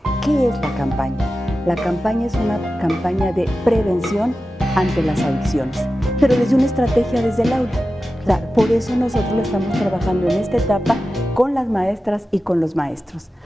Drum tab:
CC |----------------|----------------|x---------------|----------------|
HH |o---o---o---o---|o---o---o---o---|--x-x-x-x-x-x-x-|x-x-x-x-x-x-x-x-|
SD |----r-------r---|----r-------r---|---oo------oo---|----o-------o---|
BD |o-----o-o-o-----|o-----o-o-o-----|o-----o---o-----|o-----o---o-----|

CC |----------------|
HH |x-x-x-x-x-x-x-x-|
SD |---oo-------o---|
BD |o-----o---o-----|